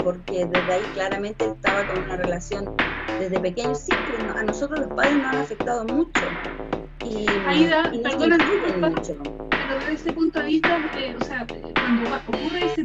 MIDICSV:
0, 0, Header, 1, 3, 480
1, 0, Start_track
1, 0, Tempo, 560748
1, 956, Time_signature, 4, 2, 24, 8
1, 10920, End_track
2, 0, Start_track
2, 0, Title_t, "Analog synth bass"
2, 0, Program_c, 0, 38
2, 0, Note_on_c, 0, 33, 104
2, 101, Note_off_c, 0, 33, 0
2, 236, Note_on_c, 0, 33, 107
2, 340, Note_off_c, 0, 33, 0
2, 356, Note_on_c, 0, 33, 105
2, 460, Note_off_c, 0, 33, 0
2, 475, Note_on_c, 0, 33, 106
2, 579, Note_off_c, 0, 33, 0
2, 717, Note_on_c, 0, 33, 99
2, 1027, Note_off_c, 0, 33, 0
2, 1197, Note_on_c, 0, 45, 105
2, 1301, Note_off_c, 0, 45, 0
2, 1436, Note_on_c, 0, 33, 107
2, 1540, Note_off_c, 0, 33, 0
2, 1677, Note_on_c, 0, 33, 100
2, 1780, Note_off_c, 0, 33, 0
2, 1797, Note_on_c, 0, 33, 92
2, 1900, Note_off_c, 0, 33, 0
2, 1917, Note_on_c, 0, 33, 115
2, 2020, Note_off_c, 0, 33, 0
2, 2157, Note_on_c, 0, 33, 100
2, 2260, Note_off_c, 0, 33, 0
2, 2277, Note_on_c, 0, 33, 103
2, 2380, Note_off_c, 0, 33, 0
2, 2394, Note_on_c, 0, 33, 106
2, 2499, Note_off_c, 0, 33, 0
2, 2637, Note_on_c, 0, 45, 104
2, 2740, Note_off_c, 0, 45, 0
2, 2876, Note_on_c, 0, 38, 101
2, 2980, Note_off_c, 0, 38, 0
2, 3117, Note_on_c, 0, 50, 103
2, 3220, Note_off_c, 0, 50, 0
2, 3357, Note_on_c, 0, 38, 99
2, 3460, Note_off_c, 0, 38, 0
2, 3595, Note_on_c, 0, 38, 101
2, 3699, Note_off_c, 0, 38, 0
2, 3716, Note_on_c, 0, 38, 93
2, 3820, Note_off_c, 0, 38, 0
2, 3838, Note_on_c, 0, 38, 107
2, 3941, Note_off_c, 0, 38, 0
2, 4075, Note_on_c, 0, 38, 98
2, 4179, Note_off_c, 0, 38, 0
2, 4196, Note_on_c, 0, 38, 97
2, 4299, Note_off_c, 0, 38, 0
2, 4315, Note_on_c, 0, 38, 107
2, 4419, Note_off_c, 0, 38, 0
2, 4557, Note_on_c, 0, 50, 96
2, 4660, Note_off_c, 0, 50, 0
2, 4797, Note_on_c, 0, 33, 108
2, 4900, Note_off_c, 0, 33, 0
2, 5037, Note_on_c, 0, 45, 98
2, 5140, Note_off_c, 0, 45, 0
2, 5277, Note_on_c, 0, 33, 104
2, 5380, Note_off_c, 0, 33, 0
2, 5518, Note_on_c, 0, 33, 100
2, 5621, Note_off_c, 0, 33, 0
2, 5638, Note_on_c, 0, 33, 103
2, 5741, Note_off_c, 0, 33, 0
2, 5758, Note_on_c, 0, 33, 107
2, 5861, Note_off_c, 0, 33, 0
2, 5998, Note_on_c, 0, 33, 105
2, 6101, Note_off_c, 0, 33, 0
2, 6118, Note_on_c, 0, 33, 96
2, 6221, Note_off_c, 0, 33, 0
2, 6235, Note_on_c, 0, 33, 106
2, 6339, Note_off_c, 0, 33, 0
2, 6478, Note_on_c, 0, 45, 106
2, 6581, Note_off_c, 0, 45, 0
2, 6717, Note_on_c, 0, 33, 109
2, 6820, Note_off_c, 0, 33, 0
2, 6956, Note_on_c, 0, 45, 101
2, 7060, Note_off_c, 0, 45, 0
2, 7197, Note_on_c, 0, 33, 105
2, 7300, Note_off_c, 0, 33, 0
2, 7437, Note_on_c, 0, 33, 102
2, 7540, Note_off_c, 0, 33, 0
2, 7558, Note_on_c, 0, 33, 92
2, 7661, Note_off_c, 0, 33, 0
2, 7678, Note_on_c, 0, 33, 107
2, 7781, Note_off_c, 0, 33, 0
2, 7918, Note_on_c, 0, 33, 97
2, 8021, Note_off_c, 0, 33, 0
2, 8038, Note_on_c, 0, 33, 96
2, 8141, Note_off_c, 0, 33, 0
2, 8156, Note_on_c, 0, 33, 108
2, 8260, Note_off_c, 0, 33, 0
2, 8398, Note_on_c, 0, 28, 97
2, 8708, Note_off_c, 0, 28, 0
2, 8876, Note_on_c, 0, 40, 107
2, 8980, Note_off_c, 0, 40, 0
2, 9116, Note_on_c, 0, 28, 105
2, 9220, Note_off_c, 0, 28, 0
2, 9356, Note_on_c, 0, 28, 103
2, 9460, Note_off_c, 0, 28, 0
2, 9477, Note_on_c, 0, 28, 101
2, 9580, Note_off_c, 0, 28, 0
2, 9598, Note_on_c, 0, 28, 107
2, 9701, Note_off_c, 0, 28, 0
2, 9837, Note_on_c, 0, 28, 105
2, 9940, Note_off_c, 0, 28, 0
2, 9956, Note_on_c, 0, 28, 101
2, 10060, Note_off_c, 0, 28, 0
2, 10075, Note_on_c, 0, 28, 104
2, 10179, Note_off_c, 0, 28, 0
2, 10318, Note_on_c, 0, 40, 108
2, 10421, Note_off_c, 0, 40, 0
2, 10556, Note_on_c, 0, 38, 106
2, 10660, Note_off_c, 0, 38, 0
2, 10798, Note_on_c, 0, 50, 101
2, 10901, Note_off_c, 0, 50, 0
2, 10920, End_track
3, 0, Start_track
3, 0, Title_t, "Drums"
3, 0, Note_on_c, 9, 36, 113
3, 0, Note_on_c, 9, 42, 67
3, 83, Note_off_c, 9, 36, 0
3, 83, Note_off_c, 9, 42, 0
3, 237, Note_on_c, 9, 42, 77
3, 322, Note_off_c, 9, 42, 0
3, 475, Note_on_c, 9, 36, 120
3, 476, Note_on_c, 9, 38, 117
3, 476, Note_on_c, 9, 39, 97
3, 476, Note_on_c, 9, 42, 91
3, 560, Note_off_c, 9, 36, 0
3, 561, Note_off_c, 9, 38, 0
3, 561, Note_off_c, 9, 39, 0
3, 562, Note_off_c, 9, 42, 0
3, 718, Note_on_c, 9, 46, 91
3, 804, Note_off_c, 9, 46, 0
3, 955, Note_on_c, 9, 42, 83
3, 956, Note_on_c, 9, 36, 111
3, 1041, Note_off_c, 9, 42, 0
3, 1042, Note_off_c, 9, 36, 0
3, 1196, Note_on_c, 9, 42, 78
3, 1281, Note_off_c, 9, 42, 0
3, 1433, Note_on_c, 9, 38, 117
3, 1433, Note_on_c, 9, 39, 95
3, 1436, Note_on_c, 9, 36, 120
3, 1438, Note_on_c, 9, 42, 71
3, 1519, Note_off_c, 9, 38, 0
3, 1519, Note_off_c, 9, 39, 0
3, 1522, Note_off_c, 9, 36, 0
3, 1523, Note_off_c, 9, 42, 0
3, 1675, Note_on_c, 9, 42, 65
3, 1761, Note_off_c, 9, 42, 0
3, 1916, Note_on_c, 9, 42, 68
3, 1917, Note_on_c, 9, 36, 111
3, 2002, Note_off_c, 9, 42, 0
3, 2003, Note_off_c, 9, 36, 0
3, 2156, Note_on_c, 9, 42, 79
3, 2242, Note_off_c, 9, 42, 0
3, 2394, Note_on_c, 9, 36, 120
3, 2395, Note_on_c, 9, 38, 122
3, 2395, Note_on_c, 9, 39, 97
3, 2396, Note_on_c, 9, 42, 92
3, 2480, Note_off_c, 9, 36, 0
3, 2481, Note_off_c, 9, 38, 0
3, 2481, Note_off_c, 9, 39, 0
3, 2482, Note_off_c, 9, 42, 0
3, 2638, Note_on_c, 9, 46, 88
3, 2724, Note_off_c, 9, 46, 0
3, 2876, Note_on_c, 9, 36, 109
3, 2876, Note_on_c, 9, 42, 80
3, 2962, Note_off_c, 9, 36, 0
3, 2962, Note_off_c, 9, 42, 0
3, 3116, Note_on_c, 9, 42, 78
3, 3202, Note_off_c, 9, 42, 0
3, 3354, Note_on_c, 9, 38, 122
3, 3354, Note_on_c, 9, 39, 98
3, 3356, Note_on_c, 9, 36, 112
3, 3358, Note_on_c, 9, 42, 71
3, 3440, Note_off_c, 9, 38, 0
3, 3440, Note_off_c, 9, 39, 0
3, 3442, Note_off_c, 9, 36, 0
3, 3444, Note_off_c, 9, 42, 0
3, 3597, Note_on_c, 9, 42, 65
3, 3682, Note_off_c, 9, 42, 0
3, 3837, Note_on_c, 9, 42, 70
3, 3838, Note_on_c, 9, 36, 116
3, 3923, Note_off_c, 9, 42, 0
3, 3924, Note_off_c, 9, 36, 0
3, 4077, Note_on_c, 9, 42, 77
3, 4163, Note_off_c, 9, 42, 0
3, 4315, Note_on_c, 9, 36, 114
3, 4317, Note_on_c, 9, 38, 121
3, 4317, Note_on_c, 9, 39, 99
3, 4318, Note_on_c, 9, 42, 93
3, 4401, Note_off_c, 9, 36, 0
3, 4402, Note_off_c, 9, 38, 0
3, 4402, Note_off_c, 9, 39, 0
3, 4403, Note_off_c, 9, 42, 0
3, 4559, Note_on_c, 9, 46, 92
3, 4645, Note_off_c, 9, 46, 0
3, 4797, Note_on_c, 9, 36, 114
3, 4797, Note_on_c, 9, 42, 82
3, 4882, Note_off_c, 9, 42, 0
3, 4883, Note_off_c, 9, 36, 0
3, 5037, Note_on_c, 9, 42, 79
3, 5122, Note_off_c, 9, 42, 0
3, 5275, Note_on_c, 9, 38, 119
3, 5275, Note_on_c, 9, 39, 95
3, 5277, Note_on_c, 9, 36, 119
3, 5279, Note_on_c, 9, 42, 73
3, 5360, Note_off_c, 9, 38, 0
3, 5360, Note_off_c, 9, 39, 0
3, 5363, Note_off_c, 9, 36, 0
3, 5365, Note_off_c, 9, 42, 0
3, 5517, Note_on_c, 9, 42, 65
3, 5602, Note_off_c, 9, 42, 0
3, 5757, Note_on_c, 9, 42, 72
3, 5758, Note_on_c, 9, 36, 115
3, 5843, Note_off_c, 9, 42, 0
3, 5844, Note_off_c, 9, 36, 0
3, 5996, Note_on_c, 9, 42, 82
3, 6082, Note_off_c, 9, 42, 0
3, 6235, Note_on_c, 9, 36, 115
3, 6236, Note_on_c, 9, 38, 123
3, 6236, Note_on_c, 9, 39, 99
3, 6237, Note_on_c, 9, 42, 91
3, 6321, Note_off_c, 9, 36, 0
3, 6322, Note_off_c, 9, 38, 0
3, 6322, Note_off_c, 9, 39, 0
3, 6322, Note_off_c, 9, 42, 0
3, 6478, Note_on_c, 9, 46, 89
3, 6564, Note_off_c, 9, 46, 0
3, 6716, Note_on_c, 9, 42, 82
3, 6717, Note_on_c, 9, 36, 113
3, 6802, Note_off_c, 9, 36, 0
3, 6802, Note_off_c, 9, 42, 0
3, 6956, Note_on_c, 9, 42, 77
3, 7042, Note_off_c, 9, 42, 0
3, 7194, Note_on_c, 9, 38, 122
3, 7194, Note_on_c, 9, 39, 102
3, 7197, Note_on_c, 9, 36, 118
3, 7198, Note_on_c, 9, 42, 72
3, 7279, Note_off_c, 9, 38, 0
3, 7279, Note_off_c, 9, 39, 0
3, 7282, Note_off_c, 9, 36, 0
3, 7284, Note_off_c, 9, 42, 0
3, 7436, Note_on_c, 9, 42, 65
3, 7522, Note_off_c, 9, 42, 0
3, 7677, Note_on_c, 9, 42, 68
3, 7678, Note_on_c, 9, 36, 114
3, 7762, Note_off_c, 9, 42, 0
3, 7764, Note_off_c, 9, 36, 0
3, 7917, Note_on_c, 9, 42, 80
3, 8003, Note_off_c, 9, 42, 0
3, 8155, Note_on_c, 9, 36, 117
3, 8156, Note_on_c, 9, 38, 121
3, 8156, Note_on_c, 9, 39, 99
3, 8156, Note_on_c, 9, 42, 89
3, 8241, Note_off_c, 9, 36, 0
3, 8241, Note_off_c, 9, 38, 0
3, 8241, Note_off_c, 9, 39, 0
3, 8242, Note_off_c, 9, 42, 0
3, 8398, Note_on_c, 9, 46, 89
3, 8483, Note_off_c, 9, 46, 0
3, 8636, Note_on_c, 9, 42, 83
3, 8637, Note_on_c, 9, 36, 110
3, 8722, Note_off_c, 9, 36, 0
3, 8722, Note_off_c, 9, 42, 0
3, 8876, Note_on_c, 9, 42, 78
3, 8961, Note_off_c, 9, 42, 0
3, 9113, Note_on_c, 9, 38, 121
3, 9113, Note_on_c, 9, 39, 95
3, 9116, Note_on_c, 9, 36, 118
3, 9117, Note_on_c, 9, 42, 74
3, 9198, Note_off_c, 9, 38, 0
3, 9198, Note_off_c, 9, 39, 0
3, 9202, Note_off_c, 9, 36, 0
3, 9203, Note_off_c, 9, 42, 0
3, 9356, Note_on_c, 9, 42, 65
3, 9441, Note_off_c, 9, 42, 0
3, 9596, Note_on_c, 9, 42, 68
3, 9598, Note_on_c, 9, 36, 113
3, 9682, Note_off_c, 9, 42, 0
3, 9683, Note_off_c, 9, 36, 0
3, 9835, Note_on_c, 9, 42, 79
3, 9921, Note_off_c, 9, 42, 0
3, 10075, Note_on_c, 9, 36, 120
3, 10075, Note_on_c, 9, 38, 118
3, 10075, Note_on_c, 9, 39, 101
3, 10076, Note_on_c, 9, 42, 93
3, 10160, Note_off_c, 9, 36, 0
3, 10160, Note_off_c, 9, 38, 0
3, 10160, Note_off_c, 9, 39, 0
3, 10161, Note_off_c, 9, 42, 0
3, 10317, Note_on_c, 9, 46, 88
3, 10403, Note_off_c, 9, 46, 0
3, 10556, Note_on_c, 9, 36, 109
3, 10556, Note_on_c, 9, 42, 83
3, 10556, Note_on_c, 9, 49, 107
3, 10641, Note_off_c, 9, 42, 0
3, 10641, Note_off_c, 9, 49, 0
3, 10642, Note_off_c, 9, 36, 0
3, 10795, Note_on_c, 9, 42, 80
3, 10881, Note_off_c, 9, 42, 0
3, 10920, End_track
0, 0, End_of_file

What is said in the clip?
porque desde ahí claramente él estaba con una relación desde pequeño, siempre a nosotros los padres nos han afectado mucho. Y, Aida, perdona, mucho pero desde ese punto de vista, eh, o sea, cuando ocurre ese